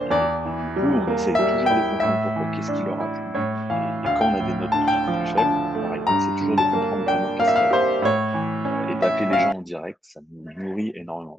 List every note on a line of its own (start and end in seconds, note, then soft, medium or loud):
0.00 0.13 D2 medium
0.00 0.13 A#2 soft
0.00 0.13 D3 medium
0.00 0.13 A#3 medium
0.00 0.11 D4 medium
0.00 0.13 A#4 medium
0.00 0.12 C5 medium
0.11 1.98 E2 medium
0.11 1.42 D5 medium
0.45 1.68 E3 medium
0.76 1.38 G3 medium
1.07 2.00 A#3 medium
1.35 2.01 G3 soft
1.35 1.66 E5 medium
1.66 2.02 E4 soft
1.66 2.02 G5 medium
2.00 3.32 A2 medium
2.00 2.63 E5 medium
2.36 3.33 E3 soft
2.68 3.34 D4 soft
3.00 3.34 E4 soft
3.34 4.03 A2 medium
3.34 3.68 C#5 medium
3.70 4.04 E3 soft
3.70 4.03 F5 soft
4.04 6.05 D2 medium
4.04 4.22 F5 medium
4.21 4.70 G5 medium
4.40 5.71 A2 soft
4.72 5.40 D3 soft
4.72 4.91 A5 medium
4.88 5.42 G5 medium
5.08 6.06 F3 soft
5.38 6.07 D3 soft
5.38 6.09 A5 medium
5.75 6.08 A3 soft
6.07 8.00 G2 medium
6.07 6.54 A#5 medium
6.41 7.67 D3 soft
6.58 7.04 A5 medium
6.73 7.37 A#3 medium
7.06 8.00 D4 medium
7.06 7.41 G5 medium
7.39 8.01 A#3 medium
7.39 7.47 F5 medium
7.47 7.54 E5 medium
7.55 7.74 F5 medium
7.70 8.02 G4 soft
7.70 8.05 C5 medium
8.02 9.53 A2 medium
8.02 9.03 C#5 medium
8.34 9.53 E3 medium
8.65 9.29 C#4 medium
9.02 9.35 E5 medium
9.30 9.53 C#4 medium
9.30 9.53 F5 medium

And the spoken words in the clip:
et, et, du coup, on essaye toujours de comprendre pourquoi, qu'est-ce qui leur a plu. Et, et, quand on a des notes plus faibles, pareil, on essaie toujours de comprendre vraiment qu'est-ce qu'il y a derrière. Euh, et d'appeler les gens en direct, ça nous nourrit énormément.